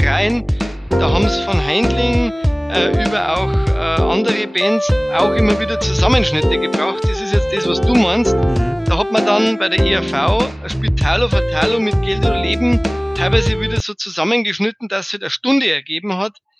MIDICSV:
0, 0, Header, 1, 5, 480
1, 0, Start_track
1, 0, Key_signature, -1, "minor"
1, 0, Tempo, 612245
1, 1915, Time_signature, 4, 2, 24, 8
1, 10822, End_track
2, 0, Start_track
2, 0, Title_t, "Alto saxophone"
2, 0, Program_c, 0, 65
2, 974, Note_on_c, 0, 65, 98
2, 1217, Note_on_c, 0, 67, 106
2, 1228, Note_off_c, 0, 65, 0
2, 1446, Note_off_c, 0, 67, 0
2, 1452, Note_on_c, 0, 65, 89
2, 1692, Note_on_c, 0, 64, 87
2, 1704, Note_off_c, 0, 65, 0
2, 1930, Note_on_c, 0, 62, 98
2, 1942, Note_off_c, 0, 64, 0
2, 2313, Note_on_c, 0, 65, 89
2, 2325, Note_off_c, 0, 62, 0
2, 2640, Note_off_c, 0, 65, 0
2, 2654, Note_on_c, 0, 67, 93
2, 3093, Note_off_c, 0, 67, 0
2, 3614, Note_on_c, 0, 74, 100
2, 3828, Note_off_c, 0, 74, 0
2, 3852, Note_on_c, 0, 72, 109
2, 4067, Note_off_c, 0, 72, 0
2, 4095, Note_on_c, 0, 74, 107
2, 4566, Note_on_c, 0, 69, 97
2, 4578, Note_off_c, 0, 74, 0
2, 4805, Note_on_c, 0, 72, 99
2, 4817, Note_off_c, 0, 69, 0
2, 4970, Note_on_c, 0, 70, 93
2, 4981, Note_off_c, 0, 72, 0
2, 5132, Note_on_c, 0, 69, 96
2, 5144, Note_off_c, 0, 70, 0
2, 5286, Note_on_c, 0, 67, 86
2, 5297, Note_off_c, 0, 69, 0
2, 5445, Note_on_c, 0, 69, 94
2, 5457, Note_off_c, 0, 67, 0
2, 5611, Note_on_c, 0, 67, 89
2, 5623, Note_off_c, 0, 69, 0
2, 5767, Note_on_c, 0, 72, 104
2, 5778, Note_off_c, 0, 67, 0
2, 5921, Note_off_c, 0, 72, 0
2, 5933, Note_on_c, 0, 69, 93
2, 6000, Note_off_c, 0, 69, 0
2, 6086, Note_on_c, 0, 67, 87
2, 6251, Note_on_c, 0, 69, 98
2, 6263, Note_off_c, 0, 67, 0
2, 6569, Note_on_c, 0, 67, 86
2, 6580, Note_off_c, 0, 69, 0
2, 6721, Note_off_c, 0, 67, 0
2, 6733, Note_on_c, 0, 65, 93
2, 6894, Note_on_c, 0, 64, 89
2, 6905, Note_off_c, 0, 65, 0
2, 7044, Note_off_c, 0, 64, 0
2, 7050, Note_on_c, 0, 67, 87
2, 7207, Note_on_c, 0, 65, 87
2, 7218, Note_off_c, 0, 67, 0
2, 7355, Note_off_c, 0, 65, 0
2, 7360, Note_on_c, 0, 64, 82
2, 8046, Note_off_c, 0, 64, 0
2, 8883, Note_on_c, 0, 72, 104
2, 9115, Note_on_c, 0, 69, 93
2, 9127, Note_off_c, 0, 72, 0
2, 9268, Note_on_c, 0, 67, 80
2, 9280, Note_off_c, 0, 69, 0
2, 9591, Note_off_c, 0, 67, 0
2, 9605, Note_on_c, 0, 65, 98
2, 9753, Note_on_c, 0, 64, 86
2, 9765, Note_off_c, 0, 65, 0
2, 10092, Note_on_c, 0, 67, 91
2, 10104, Note_off_c, 0, 64, 0
2, 10323, Note_off_c, 0, 67, 0
2, 10334, Note_on_c, 0, 67, 98
2, 10481, Note_on_c, 0, 70, 96
2, 10493, Note_off_c, 0, 67, 0
2, 10576, Note_on_c, 0, 69, 103
2, 10588, Note_off_c, 0, 70, 0
2, 10805, Note_off_c, 0, 69, 0
2, 10822, End_track
3, 0, Start_track
3, 0, Title_t, "Grand piano"
3, 0, Program_c, 1, 0
3, 0, Note_on_c, 1, 55, 76
3, 0, Note_on_c, 1, 60, 64
3, 0, Note_on_c, 1, 65, 64
3, 0, Note_on_c, 1, 67, 79
3, 195, Note_off_c, 1, 55, 0
3, 198, Note_off_c, 1, 60, 0
3, 200, Note_off_c, 1, 65, 0
3, 202, Note_off_c, 1, 67, 0
3, 710, Note_on_c, 1, 55, 80
3, 716, Note_on_c, 1, 60, 77
3, 719, Note_on_c, 1, 65, 73
3, 724, Note_on_c, 1, 70, 92
3, 1070, Note_off_c, 1, 55, 0
3, 1073, Note_off_c, 1, 60, 0
3, 1075, Note_off_c, 1, 65, 0
3, 1077, Note_off_c, 1, 70, 0
3, 1433, Note_on_c, 1, 55, 61
3, 1437, Note_on_c, 1, 60, 54
3, 1443, Note_on_c, 1, 65, 51
3, 1446, Note_on_c, 1, 70, 62
3, 1618, Note_off_c, 1, 55, 0
3, 1620, Note_off_c, 1, 60, 0
3, 1623, Note_off_c, 1, 65, 0
3, 1625, Note_off_c, 1, 70, 0
3, 2152, Note_on_c, 1, 55, 67
3, 2158, Note_on_c, 1, 60, 64
3, 2161, Note_on_c, 1, 65, 64
3, 2164, Note_on_c, 1, 69, 73
3, 2338, Note_off_c, 1, 55, 0
3, 2340, Note_off_c, 1, 60, 0
3, 2342, Note_off_c, 1, 65, 0
3, 2344, Note_off_c, 1, 69, 0
3, 3112, Note_on_c, 1, 55, 66
3, 3117, Note_on_c, 1, 60, 59
3, 3120, Note_on_c, 1, 65, 61
3, 3123, Note_on_c, 1, 69, 74
3, 3471, Note_off_c, 1, 55, 0
3, 3474, Note_off_c, 1, 60, 0
3, 3475, Note_off_c, 1, 65, 0
3, 3476, Note_off_c, 1, 69, 0
3, 4069, Note_on_c, 1, 55, 72
3, 4072, Note_on_c, 1, 60, 67
3, 4077, Note_on_c, 1, 65, 67
3, 4080, Note_on_c, 1, 69, 78
3, 4256, Note_off_c, 1, 55, 0
3, 4258, Note_off_c, 1, 60, 0
3, 4260, Note_off_c, 1, 65, 0
3, 4262, Note_off_c, 1, 69, 0
3, 5031, Note_on_c, 1, 55, 66
3, 5037, Note_on_c, 1, 60, 61
3, 5041, Note_on_c, 1, 65, 59
3, 5046, Note_on_c, 1, 69, 73
3, 5390, Note_off_c, 1, 55, 0
3, 5393, Note_off_c, 1, 60, 0
3, 5396, Note_off_c, 1, 65, 0
3, 5398, Note_off_c, 1, 69, 0
3, 5988, Note_on_c, 1, 55, 62
3, 5991, Note_on_c, 1, 60, 61
3, 5998, Note_on_c, 1, 65, 57
3, 6001, Note_on_c, 1, 69, 70
3, 6175, Note_off_c, 1, 55, 0
3, 6177, Note_off_c, 1, 60, 0
3, 6181, Note_off_c, 1, 65, 0
3, 6182, Note_off_c, 1, 69, 0
3, 6465, Note_on_c, 1, 55, 81
3, 6471, Note_on_c, 1, 60, 75
3, 6474, Note_on_c, 1, 65, 76
3, 6476, Note_on_c, 1, 69, 95
3, 6654, Note_off_c, 1, 55, 0
3, 6657, Note_off_c, 1, 60, 0
3, 6659, Note_off_c, 1, 65, 0
3, 6660, Note_off_c, 1, 69, 0
3, 7186, Note_on_c, 1, 55, 63
3, 7192, Note_on_c, 1, 60, 62
3, 7193, Note_on_c, 1, 65, 62
3, 7198, Note_on_c, 1, 67, 73
3, 7374, Note_off_c, 1, 55, 0
3, 7378, Note_off_c, 1, 60, 0
3, 7378, Note_off_c, 1, 65, 0
3, 7381, Note_off_c, 1, 67, 0
3, 7668, Note_on_c, 1, 55, 74
3, 7671, Note_on_c, 1, 60, 68
3, 7677, Note_on_c, 1, 64, 51
3, 7679, Note_on_c, 1, 72, 79
3, 7726, Note_on_c, 1, 53, 60
3, 7738, Note_off_c, 1, 64, 0
3, 8029, Note_off_c, 1, 55, 0
3, 8030, Note_off_c, 1, 60, 0
3, 8035, Note_off_c, 1, 72, 0
3, 8058, Note_off_c, 1, 53, 0
3, 9584, Note_on_c, 1, 55, 65
3, 9588, Note_on_c, 1, 60, 60
3, 9590, Note_on_c, 1, 65, 63
3, 9595, Note_on_c, 1, 69, 75
3, 9774, Note_off_c, 1, 55, 0
3, 9775, Note_off_c, 1, 60, 0
3, 9776, Note_off_c, 1, 65, 0
3, 9779, Note_off_c, 1, 69, 0
3, 10822, End_track
4, 0, Start_track
4, 0, Title_t, "Upright bass"
4, 0, Program_c, 2, 32
4, 0, Note_on_c, 2, 31, 102
4, 683, Note_off_c, 2, 31, 0
4, 713, Note_on_c, 2, 29, 96
4, 912, Note_off_c, 2, 29, 0
4, 960, Note_on_c, 2, 38, 81
4, 1157, Note_off_c, 2, 38, 0
4, 1432, Note_on_c, 2, 36, 90
4, 1632, Note_off_c, 2, 36, 0
4, 1913, Note_on_c, 2, 38, 91
4, 2602, Note_off_c, 2, 38, 0
4, 2633, Note_on_c, 2, 36, 92
4, 2833, Note_off_c, 2, 36, 0
4, 2878, Note_on_c, 2, 33, 90
4, 3076, Note_off_c, 2, 33, 0
4, 3836, Note_on_c, 2, 38, 104
4, 4524, Note_off_c, 2, 38, 0
4, 4555, Note_on_c, 2, 36, 98
4, 4754, Note_off_c, 2, 36, 0
4, 4800, Note_on_c, 2, 33, 94
4, 4997, Note_off_c, 2, 33, 0
4, 5752, Note_on_c, 2, 38, 98
4, 6442, Note_off_c, 2, 38, 0
4, 6469, Note_on_c, 2, 36, 88
4, 6670, Note_off_c, 2, 36, 0
4, 6713, Note_on_c, 2, 33, 101
4, 6913, Note_off_c, 2, 33, 0
4, 7669, Note_on_c, 2, 38, 104
4, 8360, Note_off_c, 2, 38, 0
4, 8390, Note_on_c, 2, 36, 96
4, 8790, Note_off_c, 2, 36, 0
4, 8878, Note_on_c, 2, 33, 95
4, 9075, Note_off_c, 2, 33, 0
4, 9107, Note_on_c, 2, 40, 87
4, 9232, Note_off_c, 2, 40, 0
4, 9353, Note_on_c, 2, 34, 93
4, 9476, Note_off_c, 2, 34, 0
4, 9498, Note_on_c, 2, 36, 85
4, 9576, Note_off_c, 2, 36, 0
4, 9588, Note_on_c, 2, 38, 98
4, 10280, Note_off_c, 2, 38, 0
4, 10313, Note_on_c, 2, 36, 90
4, 10513, Note_off_c, 2, 36, 0
4, 10553, Note_on_c, 2, 33, 94
4, 10753, Note_off_c, 2, 33, 0
4, 10822, End_track
5, 0, Start_track
5, 0, Title_t, "Drums"
5, 233, Note_on_c, 9, 42, 73
5, 311, Note_off_c, 9, 42, 0
5, 383, Note_on_c, 9, 36, 88
5, 384, Note_on_c, 9, 42, 57
5, 461, Note_off_c, 9, 36, 0
5, 462, Note_off_c, 9, 42, 0
5, 471, Note_on_c, 9, 42, 90
5, 476, Note_on_c, 9, 38, 100
5, 550, Note_off_c, 9, 42, 0
5, 554, Note_off_c, 9, 38, 0
5, 717, Note_on_c, 9, 42, 63
5, 721, Note_on_c, 9, 38, 33
5, 795, Note_off_c, 9, 42, 0
5, 799, Note_off_c, 9, 38, 0
5, 854, Note_on_c, 9, 36, 94
5, 932, Note_off_c, 9, 36, 0
5, 959, Note_on_c, 9, 42, 82
5, 960, Note_on_c, 9, 36, 89
5, 1037, Note_off_c, 9, 42, 0
5, 1038, Note_off_c, 9, 36, 0
5, 1194, Note_on_c, 9, 42, 67
5, 1204, Note_on_c, 9, 36, 88
5, 1272, Note_off_c, 9, 42, 0
5, 1282, Note_off_c, 9, 36, 0
5, 1434, Note_on_c, 9, 42, 81
5, 1442, Note_on_c, 9, 38, 101
5, 1512, Note_off_c, 9, 42, 0
5, 1520, Note_off_c, 9, 38, 0
5, 1670, Note_on_c, 9, 42, 76
5, 1681, Note_on_c, 9, 36, 89
5, 1748, Note_off_c, 9, 42, 0
5, 1760, Note_off_c, 9, 36, 0
5, 1915, Note_on_c, 9, 36, 110
5, 1915, Note_on_c, 9, 42, 93
5, 1994, Note_off_c, 9, 36, 0
5, 1994, Note_off_c, 9, 42, 0
5, 2152, Note_on_c, 9, 42, 67
5, 2231, Note_off_c, 9, 42, 0
5, 2302, Note_on_c, 9, 36, 87
5, 2303, Note_on_c, 9, 42, 58
5, 2380, Note_off_c, 9, 36, 0
5, 2381, Note_off_c, 9, 42, 0
5, 2392, Note_on_c, 9, 42, 95
5, 2396, Note_on_c, 9, 38, 114
5, 2470, Note_off_c, 9, 42, 0
5, 2475, Note_off_c, 9, 38, 0
5, 2637, Note_on_c, 9, 42, 67
5, 2715, Note_off_c, 9, 42, 0
5, 2775, Note_on_c, 9, 36, 90
5, 2853, Note_off_c, 9, 36, 0
5, 2876, Note_on_c, 9, 42, 89
5, 2880, Note_on_c, 9, 36, 95
5, 2955, Note_off_c, 9, 42, 0
5, 2958, Note_off_c, 9, 36, 0
5, 3112, Note_on_c, 9, 42, 70
5, 3124, Note_on_c, 9, 36, 92
5, 3190, Note_off_c, 9, 42, 0
5, 3202, Note_off_c, 9, 36, 0
5, 3354, Note_on_c, 9, 42, 89
5, 3362, Note_on_c, 9, 38, 105
5, 3433, Note_off_c, 9, 42, 0
5, 3441, Note_off_c, 9, 38, 0
5, 3590, Note_on_c, 9, 42, 75
5, 3668, Note_off_c, 9, 42, 0
5, 3837, Note_on_c, 9, 36, 113
5, 3839, Note_on_c, 9, 42, 93
5, 3915, Note_off_c, 9, 36, 0
5, 3917, Note_off_c, 9, 42, 0
5, 4072, Note_on_c, 9, 42, 74
5, 4150, Note_off_c, 9, 42, 0
5, 4222, Note_on_c, 9, 42, 59
5, 4223, Note_on_c, 9, 36, 84
5, 4300, Note_off_c, 9, 42, 0
5, 4301, Note_off_c, 9, 36, 0
5, 4309, Note_on_c, 9, 42, 90
5, 4314, Note_on_c, 9, 38, 106
5, 4388, Note_off_c, 9, 42, 0
5, 4392, Note_off_c, 9, 38, 0
5, 4556, Note_on_c, 9, 42, 66
5, 4560, Note_on_c, 9, 38, 36
5, 4634, Note_off_c, 9, 42, 0
5, 4638, Note_off_c, 9, 38, 0
5, 4694, Note_on_c, 9, 36, 96
5, 4773, Note_off_c, 9, 36, 0
5, 4800, Note_on_c, 9, 36, 101
5, 4800, Note_on_c, 9, 42, 81
5, 4878, Note_off_c, 9, 36, 0
5, 4879, Note_off_c, 9, 42, 0
5, 5032, Note_on_c, 9, 42, 74
5, 5044, Note_on_c, 9, 36, 94
5, 5111, Note_off_c, 9, 42, 0
5, 5122, Note_off_c, 9, 36, 0
5, 5275, Note_on_c, 9, 42, 87
5, 5283, Note_on_c, 9, 38, 107
5, 5353, Note_off_c, 9, 42, 0
5, 5362, Note_off_c, 9, 38, 0
5, 5504, Note_on_c, 9, 42, 79
5, 5519, Note_on_c, 9, 36, 92
5, 5583, Note_off_c, 9, 42, 0
5, 5598, Note_off_c, 9, 36, 0
5, 5750, Note_on_c, 9, 42, 90
5, 5752, Note_on_c, 9, 36, 116
5, 5828, Note_off_c, 9, 42, 0
5, 5831, Note_off_c, 9, 36, 0
5, 5988, Note_on_c, 9, 42, 69
5, 6066, Note_off_c, 9, 42, 0
5, 6137, Note_on_c, 9, 42, 58
5, 6139, Note_on_c, 9, 36, 84
5, 6215, Note_off_c, 9, 42, 0
5, 6218, Note_off_c, 9, 36, 0
5, 6230, Note_on_c, 9, 42, 89
5, 6234, Note_on_c, 9, 38, 100
5, 6308, Note_off_c, 9, 42, 0
5, 6313, Note_off_c, 9, 38, 0
5, 6469, Note_on_c, 9, 42, 63
5, 6547, Note_off_c, 9, 42, 0
5, 6609, Note_on_c, 9, 36, 99
5, 6688, Note_off_c, 9, 36, 0
5, 6710, Note_on_c, 9, 42, 84
5, 6715, Note_on_c, 9, 36, 100
5, 6789, Note_off_c, 9, 42, 0
5, 6793, Note_off_c, 9, 36, 0
5, 6946, Note_on_c, 9, 42, 73
5, 6959, Note_on_c, 9, 36, 92
5, 7024, Note_off_c, 9, 42, 0
5, 7037, Note_off_c, 9, 36, 0
5, 7188, Note_on_c, 9, 42, 88
5, 7196, Note_on_c, 9, 38, 109
5, 7266, Note_off_c, 9, 42, 0
5, 7275, Note_off_c, 9, 38, 0
5, 7420, Note_on_c, 9, 42, 73
5, 7499, Note_off_c, 9, 42, 0
5, 7669, Note_on_c, 9, 42, 99
5, 7670, Note_on_c, 9, 36, 114
5, 7747, Note_off_c, 9, 42, 0
5, 7748, Note_off_c, 9, 36, 0
5, 7903, Note_on_c, 9, 42, 73
5, 7982, Note_off_c, 9, 42, 0
5, 8057, Note_on_c, 9, 36, 89
5, 8058, Note_on_c, 9, 42, 59
5, 8136, Note_off_c, 9, 36, 0
5, 8137, Note_off_c, 9, 42, 0
5, 8150, Note_on_c, 9, 42, 94
5, 8155, Note_on_c, 9, 38, 107
5, 8229, Note_off_c, 9, 42, 0
5, 8233, Note_off_c, 9, 38, 0
5, 8391, Note_on_c, 9, 42, 66
5, 8395, Note_on_c, 9, 38, 38
5, 8470, Note_off_c, 9, 42, 0
5, 8474, Note_off_c, 9, 38, 0
5, 8529, Note_on_c, 9, 36, 99
5, 8607, Note_off_c, 9, 36, 0
5, 8630, Note_on_c, 9, 42, 82
5, 8634, Note_on_c, 9, 36, 95
5, 8709, Note_off_c, 9, 42, 0
5, 8712, Note_off_c, 9, 36, 0
5, 8866, Note_on_c, 9, 42, 74
5, 8879, Note_on_c, 9, 36, 96
5, 8945, Note_off_c, 9, 42, 0
5, 8957, Note_off_c, 9, 36, 0
5, 9106, Note_on_c, 9, 42, 88
5, 9115, Note_on_c, 9, 38, 106
5, 9185, Note_off_c, 9, 42, 0
5, 9193, Note_off_c, 9, 38, 0
5, 9339, Note_on_c, 9, 42, 78
5, 9355, Note_on_c, 9, 36, 95
5, 9418, Note_off_c, 9, 42, 0
5, 9433, Note_off_c, 9, 36, 0
5, 9589, Note_on_c, 9, 36, 117
5, 9589, Note_on_c, 9, 42, 82
5, 9668, Note_off_c, 9, 36, 0
5, 9668, Note_off_c, 9, 42, 0
5, 9826, Note_on_c, 9, 42, 69
5, 9904, Note_off_c, 9, 42, 0
5, 9978, Note_on_c, 9, 36, 80
5, 9980, Note_on_c, 9, 42, 56
5, 10057, Note_off_c, 9, 36, 0
5, 10058, Note_off_c, 9, 42, 0
5, 10069, Note_on_c, 9, 42, 87
5, 10074, Note_on_c, 9, 38, 106
5, 10148, Note_off_c, 9, 42, 0
5, 10152, Note_off_c, 9, 38, 0
5, 10314, Note_on_c, 9, 42, 64
5, 10392, Note_off_c, 9, 42, 0
5, 10450, Note_on_c, 9, 36, 93
5, 10528, Note_off_c, 9, 36, 0
5, 10553, Note_on_c, 9, 42, 81
5, 10554, Note_on_c, 9, 36, 92
5, 10631, Note_off_c, 9, 42, 0
5, 10633, Note_off_c, 9, 36, 0
5, 10787, Note_on_c, 9, 42, 68
5, 10798, Note_on_c, 9, 36, 89
5, 10822, Note_off_c, 9, 36, 0
5, 10822, Note_off_c, 9, 42, 0
5, 10822, End_track
0, 0, End_of_file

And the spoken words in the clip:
Reihen, da haben's von Heindling äh, über auch äh, andere Bands auch immer wieder Zusammenschnitte gebracht. Das ist jetzt das, was du meinst. Mhm. Da hat man dann bei der ERV Spitalo Fatalo mit Geld oder Leben teilweise wieder so zusammengeschnitten, dass es halt eine Stunde ergeben hat,